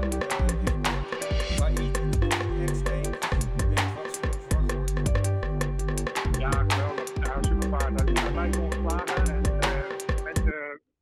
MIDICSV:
0, 0, Header, 1, 6, 480
1, 0, Start_track
1, 0, Tempo, 365854
1, 156, Time_signature, 4, 2, 24, 8
1, 13794, End_track
2, 0, Start_track
2, 0, Title_t, "Felt piano"
2, 0, Program_c, 0, 0
2, 0, Control_c, 0, 64, 127
2, 0, Note_on_c, 0, 67, 78
2, 0, Note_on_c, 0, 74, 76
2, 142, Note_off_c, 0, 74, 0
2, 150, Note_off_c, 0, 67, 0
2, 150, Note_on_c, 0, 67, 99
2, 849, Note_off_c, 0, 67, 0
2, 872, Note_on_c, 0, 67, 78
2, 1011, Note_off_c, 0, 67, 0
2, 1355, Note_on_c, 0, 67, 78
2, 1493, Note_off_c, 0, 67, 0
2, 1592, Note_on_c, 0, 74, 103
2, 1731, Note_off_c, 0, 74, 0
2, 2093, Control_c, 0, 64, 0
2, 2313, Note_on_c, 0, 67, 76
2, 2359, Control_c, 0, 64, 127
2, 2536, Note_off_c, 0, 67, 0
2, 2556, Note_on_c, 0, 67, 78
2, 3250, Note_off_c, 0, 67, 0
2, 3270, Note_on_c, 0, 67, 78
2, 3729, Note_off_c, 0, 67, 0
2, 3745, Note_on_c, 0, 74, 75
2, 3979, Note_off_c, 0, 74, 0
2, 3990, Note_on_c, 0, 67, 97
2, 4688, Note_off_c, 0, 67, 0
2, 4707, Note_on_c, 0, 67, 73
2, 4849, Note_off_c, 0, 67, 0
2, 5190, Note_on_c, 0, 67, 83
2, 5411, Note_off_c, 0, 67, 0
2, 5430, Note_on_c, 0, 67, 82
2, 6130, Note_off_c, 0, 67, 0
2, 6153, Note_on_c, 0, 67, 76
2, 6611, Note_off_c, 0, 67, 0
2, 6636, Note_on_c, 0, 74, 81
2, 6864, Note_off_c, 0, 74, 0
2, 6874, Note_on_c, 0, 67, 103
2, 7571, Note_off_c, 0, 67, 0
2, 7594, Note_on_c, 0, 67, 78
2, 7732, Note_off_c, 0, 67, 0
2, 8075, Note_on_c, 0, 67, 78
2, 8294, Note_off_c, 0, 67, 0
2, 8314, Note_on_c, 0, 67, 77
2, 9011, Note_off_c, 0, 67, 0
2, 9035, Note_on_c, 0, 67, 106
2, 9252, Note_off_c, 0, 67, 0
2, 9513, Note_on_c, 0, 67, 95
2, 9731, Note_off_c, 0, 67, 0
2, 9753, Note_on_c, 0, 67, 96
2, 9774, Control_c, 0, 64, 0
2, 9985, Control_c, 0, 64, 127
2, 10451, Note_off_c, 0, 67, 0
2, 10471, Note_on_c, 0, 67, 72
2, 10611, Note_off_c, 0, 67, 0
2, 10952, Note_on_c, 0, 67, 83
2, 11171, Note_off_c, 0, 67, 0
2, 11191, Note_on_c, 0, 67, 79
2, 11890, Note_off_c, 0, 67, 0
2, 11911, Note_on_c, 0, 67, 99
2, 12370, Note_off_c, 0, 67, 0
2, 12388, Note_on_c, 0, 74, 76
2, 12620, Note_off_c, 0, 74, 0
2, 12630, Note_on_c, 0, 67, 104
2, 13330, Note_off_c, 0, 67, 0
2, 13353, Note_on_c, 0, 67, 73
2, 13491, Note_off_c, 0, 67, 0
2, 13794, End_track
3, 0, Start_track
3, 0, Title_t, "FM electric piano"
3, 0, Program_c, 1, 5
3, 2911, Note_on_c, 1, 65, 91
3, 3586, Note_off_c, 1, 65, 0
3, 10593, Note_on_c, 1, 65, 88
3, 10950, Note_on_c, 1, 62, 91
3, 11030, Note_off_c, 1, 62, 0
3, 11077, Note_on_c, 1, 62, 82
3, 11154, Note_off_c, 1, 62, 0
3, 11267, Note_off_c, 1, 65, 0
3, 13794, End_track
4, 0, Start_track
4, 0, Title_t, "Wobble bass"
4, 0, Program_c, 2, 39
4, 0, Note_on_c, 2, 36, 87
4, 262, Note_off_c, 2, 36, 0
4, 516, Note_on_c, 2, 34, 97
4, 875, Note_on_c, 2, 31, 93
4, 895, Note_off_c, 2, 34, 0
4, 1341, Note_off_c, 2, 31, 0
4, 1962, Note_on_c, 2, 34, 93
4, 2070, Note_off_c, 2, 34, 0
4, 2078, Note_on_c, 2, 31, 92
4, 2795, Note_on_c, 2, 43, 94
4, 2815, Note_off_c, 2, 31, 0
4, 3261, Note_off_c, 2, 43, 0
4, 3277, Note_on_c, 2, 31, 83
4, 4101, Note_off_c, 2, 31, 0
4, 4355, Note_on_c, 2, 29, 95
4, 4715, Note_on_c, 2, 43, 94
4, 4735, Note_off_c, 2, 29, 0
4, 5180, Note_off_c, 2, 43, 0
4, 5918, Note_on_c, 2, 31, 102
4, 6638, Note_on_c, 2, 43, 95
4, 6657, Note_off_c, 2, 31, 0
4, 7102, Note_off_c, 2, 43, 0
4, 7120, Note_on_c, 2, 31, 84
4, 7943, Note_off_c, 2, 31, 0
4, 8200, Note_on_c, 2, 29, 100
4, 8559, Note_on_c, 2, 43, 91
4, 8579, Note_off_c, 2, 29, 0
4, 9022, Note_off_c, 2, 43, 0
4, 9640, Note_on_c, 2, 29, 89
4, 9749, Note_off_c, 2, 29, 0
4, 9760, Note_on_c, 2, 36, 92
4, 10478, Note_on_c, 2, 31, 91
4, 10498, Note_off_c, 2, 36, 0
4, 10942, Note_off_c, 2, 31, 0
4, 10959, Note_on_c, 2, 36, 88
4, 11782, Note_off_c, 2, 36, 0
4, 12037, Note_on_c, 2, 34, 94
4, 12396, Note_on_c, 2, 31, 92
4, 12416, Note_off_c, 2, 34, 0
4, 12861, Note_off_c, 2, 31, 0
4, 13595, Note_on_c, 2, 36, 91
4, 13794, Note_off_c, 2, 36, 0
4, 13794, End_track
5, 0, Start_track
5, 0, Title_t, "Reverse cymbal"
5, 0, Program_c, 3, 119
5, 1117, Note_on_c, 3, 60, 61
5, 2077, Note_off_c, 3, 60, 0
5, 13794, End_track
6, 0, Start_track
6, 0, Title_t, "Drums"
6, 37, Note_on_c, 9, 37, 58
6, 158, Note_on_c, 9, 42, 86
6, 169, Note_off_c, 9, 37, 0
6, 280, Note_on_c, 9, 37, 83
6, 290, Note_off_c, 9, 42, 0
6, 400, Note_on_c, 9, 39, 63
6, 400, Note_on_c, 9, 42, 73
6, 411, Note_off_c, 9, 37, 0
6, 517, Note_on_c, 9, 36, 56
6, 531, Note_off_c, 9, 39, 0
6, 531, Note_off_c, 9, 42, 0
6, 642, Note_on_c, 9, 37, 54
6, 642, Note_on_c, 9, 42, 83
6, 648, Note_off_c, 9, 36, 0
6, 773, Note_off_c, 9, 37, 0
6, 773, Note_off_c, 9, 42, 0
6, 876, Note_on_c, 9, 36, 100
6, 882, Note_on_c, 9, 37, 87
6, 882, Note_on_c, 9, 42, 65
6, 1007, Note_off_c, 9, 36, 0
6, 1013, Note_off_c, 9, 37, 0
6, 1013, Note_off_c, 9, 42, 0
6, 1118, Note_on_c, 9, 39, 125
6, 1118, Note_on_c, 9, 42, 83
6, 1237, Note_on_c, 9, 37, 54
6, 1249, Note_off_c, 9, 39, 0
6, 1249, Note_off_c, 9, 42, 0
6, 1368, Note_off_c, 9, 37, 0
6, 1475, Note_on_c, 9, 37, 88
6, 1599, Note_on_c, 9, 42, 86
6, 1606, Note_off_c, 9, 37, 0
6, 1717, Note_on_c, 9, 36, 61
6, 1731, Note_off_c, 9, 42, 0
6, 1838, Note_on_c, 9, 37, 55
6, 1838, Note_on_c, 9, 42, 38
6, 1848, Note_off_c, 9, 36, 0
6, 1969, Note_off_c, 9, 37, 0
6, 1969, Note_off_c, 9, 42, 0
6, 2075, Note_on_c, 9, 42, 89
6, 2076, Note_on_c, 9, 36, 114
6, 2206, Note_off_c, 9, 42, 0
6, 2207, Note_off_c, 9, 36, 0
6, 2319, Note_on_c, 9, 37, 58
6, 2319, Note_on_c, 9, 42, 74
6, 2450, Note_off_c, 9, 37, 0
6, 2450, Note_off_c, 9, 42, 0
6, 2556, Note_on_c, 9, 37, 85
6, 2556, Note_on_c, 9, 42, 84
6, 2688, Note_off_c, 9, 37, 0
6, 2688, Note_off_c, 9, 42, 0
6, 2795, Note_on_c, 9, 36, 106
6, 2798, Note_on_c, 9, 42, 69
6, 2915, Note_on_c, 9, 37, 54
6, 2926, Note_off_c, 9, 36, 0
6, 2929, Note_off_c, 9, 42, 0
6, 3037, Note_on_c, 9, 39, 125
6, 3037, Note_on_c, 9, 42, 86
6, 3046, Note_off_c, 9, 37, 0
6, 3155, Note_on_c, 9, 37, 85
6, 3168, Note_off_c, 9, 39, 0
6, 3168, Note_off_c, 9, 42, 0
6, 3287, Note_off_c, 9, 37, 0
6, 3516, Note_on_c, 9, 37, 59
6, 3516, Note_on_c, 9, 42, 86
6, 3647, Note_off_c, 9, 37, 0
6, 3647, Note_off_c, 9, 42, 0
6, 3756, Note_on_c, 9, 37, 86
6, 3756, Note_on_c, 9, 42, 41
6, 3887, Note_off_c, 9, 37, 0
6, 3887, Note_off_c, 9, 42, 0
6, 3995, Note_on_c, 9, 42, 86
6, 4112, Note_on_c, 9, 37, 54
6, 4126, Note_off_c, 9, 42, 0
6, 4232, Note_on_c, 9, 39, 70
6, 4232, Note_on_c, 9, 42, 76
6, 4243, Note_off_c, 9, 37, 0
6, 4353, Note_on_c, 9, 36, 63
6, 4353, Note_on_c, 9, 37, 75
6, 4363, Note_off_c, 9, 39, 0
6, 4363, Note_off_c, 9, 42, 0
6, 4475, Note_on_c, 9, 42, 85
6, 4484, Note_off_c, 9, 37, 0
6, 4485, Note_off_c, 9, 36, 0
6, 4607, Note_off_c, 9, 42, 0
6, 4715, Note_on_c, 9, 36, 109
6, 4715, Note_on_c, 9, 37, 60
6, 4715, Note_on_c, 9, 42, 68
6, 4846, Note_off_c, 9, 36, 0
6, 4846, Note_off_c, 9, 37, 0
6, 4846, Note_off_c, 9, 42, 0
6, 4954, Note_on_c, 9, 37, 82
6, 4954, Note_on_c, 9, 39, 127
6, 4954, Note_on_c, 9, 42, 83
6, 5085, Note_off_c, 9, 37, 0
6, 5085, Note_off_c, 9, 39, 0
6, 5085, Note_off_c, 9, 42, 0
6, 5316, Note_on_c, 9, 37, 54
6, 5432, Note_on_c, 9, 42, 93
6, 5447, Note_off_c, 9, 37, 0
6, 5556, Note_on_c, 9, 36, 64
6, 5556, Note_on_c, 9, 37, 78
6, 5563, Note_off_c, 9, 42, 0
6, 5678, Note_on_c, 9, 42, 39
6, 5687, Note_off_c, 9, 37, 0
6, 5688, Note_off_c, 9, 36, 0
6, 5809, Note_off_c, 9, 42, 0
6, 5916, Note_on_c, 9, 37, 55
6, 5916, Note_on_c, 9, 42, 87
6, 5917, Note_on_c, 9, 36, 115
6, 6047, Note_off_c, 9, 37, 0
6, 6047, Note_off_c, 9, 42, 0
6, 6048, Note_off_c, 9, 36, 0
6, 6159, Note_on_c, 9, 37, 82
6, 6159, Note_on_c, 9, 42, 69
6, 6290, Note_off_c, 9, 37, 0
6, 6290, Note_off_c, 9, 42, 0
6, 6401, Note_on_c, 9, 42, 82
6, 6519, Note_on_c, 9, 37, 55
6, 6533, Note_off_c, 9, 42, 0
6, 6638, Note_on_c, 9, 36, 112
6, 6642, Note_on_c, 9, 42, 70
6, 6651, Note_off_c, 9, 37, 0
6, 6760, Note_on_c, 9, 37, 77
6, 6769, Note_off_c, 9, 36, 0
6, 6773, Note_off_c, 9, 42, 0
6, 6880, Note_on_c, 9, 42, 83
6, 6891, Note_off_c, 9, 37, 0
6, 7012, Note_off_c, 9, 42, 0
6, 7122, Note_on_c, 9, 37, 53
6, 7253, Note_off_c, 9, 37, 0
6, 7361, Note_on_c, 9, 37, 86
6, 7361, Note_on_c, 9, 42, 82
6, 7492, Note_off_c, 9, 37, 0
6, 7492, Note_off_c, 9, 42, 0
6, 7601, Note_on_c, 9, 42, 39
6, 7721, Note_on_c, 9, 37, 52
6, 7733, Note_off_c, 9, 42, 0
6, 7841, Note_on_c, 9, 42, 85
6, 7852, Note_off_c, 9, 37, 0
6, 7960, Note_on_c, 9, 37, 78
6, 7972, Note_off_c, 9, 42, 0
6, 8083, Note_on_c, 9, 39, 70
6, 8083, Note_on_c, 9, 42, 70
6, 8091, Note_off_c, 9, 37, 0
6, 8198, Note_on_c, 9, 36, 64
6, 8214, Note_off_c, 9, 39, 0
6, 8214, Note_off_c, 9, 42, 0
6, 8321, Note_on_c, 9, 37, 49
6, 8321, Note_on_c, 9, 42, 76
6, 8329, Note_off_c, 9, 36, 0
6, 8452, Note_off_c, 9, 37, 0
6, 8452, Note_off_c, 9, 42, 0
6, 8559, Note_on_c, 9, 36, 104
6, 8562, Note_on_c, 9, 37, 83
6, 8562, Note_on_c, 9, 42, 69
6, 8690, Note_off_c, 9, 36, 0
6, 8693, Note_off_c, 9, 37, 0
6, 8693, Note_off_c, 9, 42, 0
6, 8801, Note_on_c, 9, 39, 127
6, 8801, Note_on_c, 9, 42, 78
6, 8918, Note_on_c, 9, 37, 50
6, 8932, Note_off_c, 9, 39, 0
6, 8932, Note_off_c, 9, 42, 0
6, 9049, Note_off_c, 9, 37, 0
6, 9157, Note_on_c, 9, 37, 80
6, 9278, Note_on_c, 9, 42, 83
6, 9288, Note_off_c, 9, 37, 0
6, 9399, Note_on_c, 9, 36, 67
6, 9409, Note_off_c, 9, 42, 0
6, 9517, Note_on_c, 9, 37, 50
6, 9517, Note_on_c, 9, 42, 36
6, 9530, Note_off_c, 9, 36, 0
6, 9648, Note_off_c, 9, 37, 0
6, 9648, Note_off_c, 9, 42, 0
6, 9759, Note_on_c, 9, 36, 115
6, 9760, Note_on_c, 9, 42, 77
6, 9890, Note_off_c, 9, 36, 0
6, 9891, Note_off_c, 9, 42, 0
6, 9998, Note_on_c, 9, 37, 51
6, 9998, Note_on_c, 9, 42, 68
6, 10130, Note_off_c, 9, 37, 0
6, 10130, Note_off_c, 9, 42, 0
6, 10238, Note_on_c, 9, 37, 76
6, 10238, Note_on_c, 9, 42, 73
6, 10369, Note_off_c, 9, 37, 0
6, 10369, Note_off_c, 9, 42, 0
6, 10477, Note_on_c, 9, 42, 65
6, 10478, Note_on_c, 9, 36, 105
6, 10597, Note_on_c, 9, 37, 50
6, 10608, Note_off_c, 9, 42, 0
6, 10609, Note_off_c, 9, 36, 0
6, 10716, Note_on_c, 9, 39, 124
6, 10716, Note_on_c, 9, 42, 80
6, 10728, Note_off_c, 9, 37, 0
6, 10839, Note_on_c, 9, 37, 74
6, 10847, Note_off_c, 9, 39, 0
6, 10847, Note_off_c, 9, 42, 0
6, 10970, Note_off_c, 9, 37, 0
6, 11196, Note_on_c, 9, 37, 56
6, 11196, Note_on_c, 9, 42, 81
6, 11327, Note_off_c, 9, 37, 0
6, 11327, Note_off_c, 9, 42, 0
6, 11440, Note_on_c, 9, 37, 72
6, 11440, Note_on_c, 9, 42, 36
6, 11571, Note_off_c, 9, 37, 0
6, 11571, Note_off_c, 9, 42, 0
6, 11678, Note_on_c, 9, 42, 80
6, 11794, Note_on_c, 9, 37, 52
6, 11809, Note_off_c, 9, 42, 0
6, 11912, Note_on_c, 9, 39, 63
6, 11912, Note_on_c, 9, 42, 65
6, 11925, Note_off_c, 9, 37, 0
6, 12030, Note_on_c, 9, 37, 76
6, 12036, Note_on_c, 9, 36, 57
6, 12044, Note_off_c, 9, 39, 0
6, 12044, Note_off_c, 9, 42, 0
6, 12151, Note_on_c, 9, 42, 73
6, 12161, Note_off_c, 9, 37, 0
6, 12168, Note_off_c, 9, 36, 0
6, 12282, Note_off_c, 9, 42, 0
6, 12396, Note_on_c, 9, 36, 101
6, 12396, Note_on_c, 9, 37, 56
6, 12396, Note_on_c, 9, 42, 64
6, 12527, Note_off_c, 9, 36, 0
6, 12528, Note_off_c, 9, 37, 0
6, 12528, Note_off_c, 9, 42, 0
6, 12635, Note_on_c, 9, 37, 82
6, 12635, Note_on_c, 9, 39, 116
6, 12635, Note_on_c, 9, 42, 82
6, 12767, Note_off_c, 9, 37, 0
6, 12767, Note_off_c, 9, 39, 0
6, 12767, Note_off_c, 9, 42, 0
6, 12996, Note_on_c, 9, 37, 55
6, 13117, Note_on_c, 9, 42, 80
6, 13127, Note_off_c, 9, 37, 0
6, 13235, Note_on_c, 9, 36, 58
6, 13239, Note_on_c, 9, 37, 84
6, 13248, Note_off_c, 9, 42, 0
6, 13357, Note_on_c, 9, 42, 37
6, 13366, Note_off_c, 9, 36, 0
6, 13370, Note_off_c, 9, 37, 0
6, 13488, Note_off_c, 9, 42, 0
6, 13593, Note_on_c, 9, 37, 58
6, 13593, Note_on_c, 9, 42, 87
6, 13595, Note_on_c, 9, 36, 114
6, 13725, Note_off_c, 9, 37, 0
6, 13725, Note_off_c, 9, 42, 0
6, 13726, Note_off_c, 9, 36, 0
6, 13794, End_track
0, 0, End_of_file